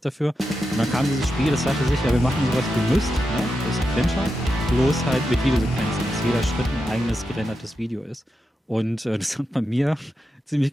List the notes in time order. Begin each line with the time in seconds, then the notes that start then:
0.40 snare
0.50 snare
0.61 snare
0.71 snare
0.82 snare
0.93 snare
1.03 snare
1.23 E1 E2 B2 E3 B3 F#4, kick, crash
1.46 crash
1.66 D2 D3 A3 D4, snare, crash
1.87 A1 A2 E3 A3, kick, crash
2.09 E1 E2 B2, kick, crash
2.30 G1 G2 D3 G3, crash
2.50 A1 A2 E3 A3 E4 B4, snare, crash
2.74 snare, crash
2.86 snare
2.94 E1 E2 B2 E3 F#5, kick, crash
3.16 D2 D3 A3 D4, kick, crash
3.38 B1 B2 F#3 B3 F#4 C#5, snare, crash
3.60 crash
3.81 D2 D3 A3 D4 E4 B4 F#5, kick, crash
4.03 E2 E3 B3 E4, kick, crash
4.25 E1 E2 B2, snare, crash
4.47 A1 A2 E3 A3, kick, snare, crash
4.59 snare
4.68 E1 E2 B2 E3, kick, crash
4.90 crash
5.12 D2 D3 A3 D4, snare, crash
5.34 A1 A2 E3 A3, kick, crash
5.56 E1 E2 B2, kick, crash
5.78 G1 G2 D3 G3, crash
6.00 A1 A2 E3 A3 B4, snare, crash
6.22 crash
6.33 snare
6.43 E1 E2 B2 E3 B3 F#4, kick, crash
6.65 D2 D3 A3 D4, kick, crash
6.87 B1 B2 F#3 B3, snare, crash
7.09 G1 G2 D3 G3, kick, crash
7.32 E1 E2 B2 E3, high tom
7.43 snare
7.54 snare
7.66 snare
7.75 G1 G2 D3 G3, kick
7.87 snare
7.96 B1 B2 F#3 B3, floor tom
8.07 floor tom